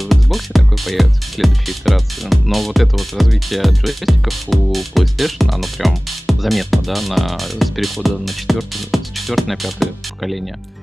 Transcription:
0.00 closed hi-hat
0.11 kick, closed hi-hat
0.22 closed hi-hat
0.33 open hi-hat
0.45 closed hi-hat
0.55 kick, closed hi-hat
0.78 open hi-hat
0.89 closed hi-hat
1.00 kick, closed hi-hat
1.22 open hi-hat
1.33 closed hi-hat
1.44 kick, closed hi-hat
1.55 closed hi-hat
1.66 open hi-hat
1.77 closed hi-hat
1.88 kick, closed hi-hat
1.99 closed hi-hat
2.10 open hi-hat
2.21 closed hi-hat
2.32 kick, closed hi-hat
2.54 open hi-hat
2.65 closed hi-hat
2.76 kick, closed hi-hat
2.98 open hi-hat
3.09 closed hi-hat
3.20 kick, closed hi-hat
3.31 closed hi-hat
3.42 open hi-hat
3.53 closed hi-hat
3.64 kick, closed hi-hat
3.75 closed hi-hat
3.86 open hi-hat
3.97 closed hi-hat
4.08 kick, closed hi-hat
4.30 open hi-hat
4.41 closed hi-hat
4.52 kick, closed hi-hat
4.75 open hi-hat
4.86 closed hi-hat
4.97 kick, closed hi-hat
5.08 closed hi-hat
5.19 open hi-hat
5.30 closed hi-hat
5.41 kick, closed hi-hat
5.52 closed hi-hat
5.63 open hi-hat
5.74 closed hi-hat
5.85 kick, closed hi-hat
5.96 closed hi-hat
6.07 open hi-hat
6.18 closed hi-hat
6.29 kick, closed hi-hat
6.51 open hi-hat
6.62 closed hi-hat
6.73 kick, closed hi-hat
6.84 closed hi-hat
6.95 open hi-hat
7.06 closed hi-hat
7.17 kick, closed hi-hat
7.28 closed hi-hat
7.39 open hi-hat
7.50 closed hi-hat
7.61 kick, closed hi-hat
7.83 open hi-hat
7.94 closed hi-hat
8.05 kick, closed hi-hat
8.28 open hi-hat
8.39 closed hi-hat
8.50 kick, closed hi-hat
8.61 closed hi-hat
8.72 open hi-hat
8.83 closed hi-hat
8.94 kick, closed hi-hat
9.05 closed hi-hat
9.16 open hi-hat
9.27 closed hi-hat
9.38 kick, closed hi-hat
9.60 open hi-hat
9.71 closed hi-hat
9.82 kick, closed hi-hat
10.04 open hi-hat

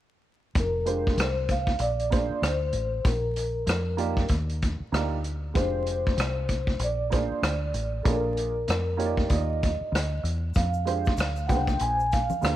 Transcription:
0.55 F1, kick, closed hi-hat
0.60 A#4
0.85 G#3 D4 F4 G4 C5, closed hi-hat
1.07 kick
1.17 C2 C5, cross-stick, closed hi-hat
1.49 F5, kick, closed hi-hat
1.67 kick
1.79 A#1 D5, closed hi-hat
1.99 closed hi-hat
2.10 A#3 D4 F4 G#4 C5, kick, closed hi-hat
2.30 muted fingered electric bass stroke
2.42 D2, cross-stick, closed hi-hat
2.46 C5
2.73 A1, closed hi-hat
3.05 A#1 A#4, kick, closed hi-hat
3.36 closed hi-hat
3.67 F2, cross-stick, closed hi-hat
3.97 A#3 D#4 F4 G4 D5, closed hi-hat
4.17 kick
4.28 D#2, kick, closed hi-hat
4.49 closed hi-hat
4.62 kick, closed hi-hat
4.80 muted fingered electric bass stroke
4.92 D2 A#3 D#4 F4 G4 D5, cross-stick, closed hi-hat
5.24 closed hi-hat
5.54 F1 G#3 D4 F4 G4 C5, kick, closed hi-hat
5.86 closed hi-hat
6.07 kick
6.17 C2, cross-stick, closed hi-hat
6.49 kick, closed hi-hat
6.67 kick
6.79 A#1, closed hi-hat
6.84 D5
7.10 A#3 D4 F4 G#4 C5, kick, closed hi-hat
7.31 muted fingered electric bass stroke
7.42 D2, cross-stick, closed hi-hat
7.74 A1, closed hi-hat
8.03 A#1 A#3 D4 F4 G#4 A4 C#5, kick, closed hi-hat
8.10 A#4 D5
8.37 closed hi-hat
8.68 F2, cross-stick, closed hi-hat
8.97 A#3 D#4 F4 G4 C#5, closed hi-hat
9.06 D5
9.17 kick
9.27 D#2 A#3 D#4 F4 G4 D5, kick, closed hi-hat
9.32 D#5
9.63 kick, closed hi-hat
9.81 muted fingered electric bass stroke
9.92 D2, cross-stick, closed hi-hat
10.23 E2, closed hi-hat
10.54 F2 F5, kick, closed hi-hat, shaker
10.74 shaker
10.85 G#3 D4 F4 G4 C5, closed hi-hat, shaker
11.05 kick, shaker
11.17 D2, cross-stick, closed hi-hat, shaker
11.36 shaker
11.47 C2 A#3 D4 F4 G#4 B4 F#5 G5, kick, closed hi-hat, low conga, shaker
11.56 C5
11.67 kick, shaker
11.79 A#1 G#5, closed hi-hat, shaker
11.99 shaker
12.12 F5, kick, closed hi-hat, shaker
12.30 muted fingered electric bass stroke, high conga, shaker
12.41 D2 A#3 D4 F4 G#4 C5, cross-stick, closed hi-hat, shaker

